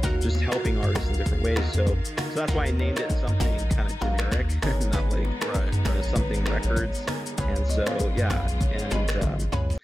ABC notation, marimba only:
X:1
M:4/4
L:1/16
Q:"Swing 16ths" 1/4=98
K:Ebm
V:1 name="Marimba"
G2 z G z2 B z A z2 B z4 | B z d z3 e z3 f z3 d z | c2 z c z2 d z c z2 d z4 | d z e z3 f z d z e z3 d z |]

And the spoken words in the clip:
just helping artists in different ways. So so that's why I named it something kind of generic, not like right, right. you know something records. And so yeah, and um,